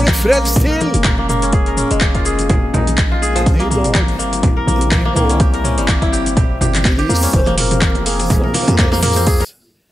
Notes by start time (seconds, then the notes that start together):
Already playing: A#1 G#3 A#3 C#4 D#4
0.08 A#3, kick, clap, closed hi-hat, high conga, shaker
0.21 closed hi-hat, high conga
0.32 A#3, shaker
0.45 closed hi-hat, muted conga, shaker
0.56 kick, closed hi-hat, high conga, low conga, shaker
0.70 A#4
0.80 A#3, muted conga, high conga, shaker
0.94 F1, closed hi-hat, shaker
1.04 A#3, kick, clap, closed hi-hat, low conga, shaker
1.18 A#3, muted conga
1.29 A#3, mid tom, shaker
1.42 C#4, closed hi-hat, shaker
1.53 G#4, kick, closed hi-hat, muted conga, shaker
1.66 A#4, closed hi-hat
1.77 C#4, mid tom, shaker
1.91 F1 G#3, closed hi-hat, muted conga, shaker
2.01 A#3, kick, clap, closed hi-hat, high conga, shaker
2.15 F4, kick, closed hi-hat
2.25 G#4, shaker
2.39 closed hi-hat, muted conga, shaker
2.49 G#4, kick, closed hi-hat, low conga, shaker
2.74 A#1 D#4, muted conga, low conga, shaker
2.87 closed hi-hat, high conga, shaker
2.98 kick, clap, closed hi-hat, shaker
3.11 F4, muted conga
3.22 G#4, shaker
3.35 F3, closed hi-hat, shaker
3.46 C2 G3 C4 E4, kick, closed hi-hat, muted conga, high conga, shaker
3.59 A#3, closed hi-hat
3.70 A#3, mid tom, shaker
3.84 G1, closed hi-hat, mid tom, muted conga, shaker
3.94 A#3, kick, clap, closed hi-hat, high conga, shaker
4.08 closed hi-hat, high conga
4.19 A#3, shaker
4.33 closed hi-hat, muted conga, shaker
4.43 kick, closed hi-hat, high conga, low conga, shaker
4.57 A#4
4.67 A#1 A#3, muted conga, high conga, shaker
4.81 closed hi-hat, shaker
4.92 A#3, kick, clap, closed hi-hat, low conga, shaker
5.05 A#3, muted conga
5.15 C2 A#3, mid tom, shaker
5.29 C#4, closed hi-hat, shaker
5.40 G4, kick, closed hi-hat, muted conga, high conga, shaker
5.54 A#4, closed hi-hat
5.64 C#4, mid tom, shaker
5.78 G1 G3, closed hi-hat, muted conga, shaker
5.88 A#3, kick, clap, closed hi-hat, high conga, shaker
6.02 E4, kick, closed hi-hat
6.12 G4, shaker
6.26 closed hi-hat, muted conga, shaker
6.37 G4, kick, closed hi-hat, low conga, shaker
6.61 G1 G4, muted conga, low conga, shaker
6.75 clap, closed hi-hat, high conga, shaker
6.85 kick, clap, closed hi-hat, shaker
6.98 G4, closed hi-hat, muted conga
7.09 E2 A#3, shaker
7.23 C#4, closed hi-hat, shaker
7.33 F1 F3 F4 G#4 C5, kick, closed hi-hat, muted conga, high conga, shaker
7.46 A#3, closed hi-hat, low bongo
7.57 A#3 A#4, mid tom, open hi-hat, shaker
7.71 closed hi-hat, mid tom, low bongo, muted conga, shaker
7.81 A#3, kick, clap, closed hi-hat, high conga, shaker
7.95 closed hi-hat, low bongo, high conga
8.06 A#3 G#4, open hi-hat, shaker
8.19 closed hi-hat, low bongo, muted conga, shaker
8.30 kick, closed hi-hat, high conga, low conga, shaker
8.43 A#4, low bongo
8.54 A#3 C5, open hi-hat, high bongo, muted conga, high conga, shaker
8.59 A#4
8.68 F2, closed hi-hat, low bongo, shaker
8.78 A#3 C#5, kick, clap, closed hi-hat, low conga, shaker
8.83 C5
8.92 A#3, high bongo, low bongo, muted conga
9.02 A#3 A#4, mid tom, open hi-hat, shaker
9.16 C4, closed hi-hat, low bongo, shaker
9.26 G#4, kick, closed hi-hat, muted conga, shaker
9.40 A#4, closed hi-hat, low bongo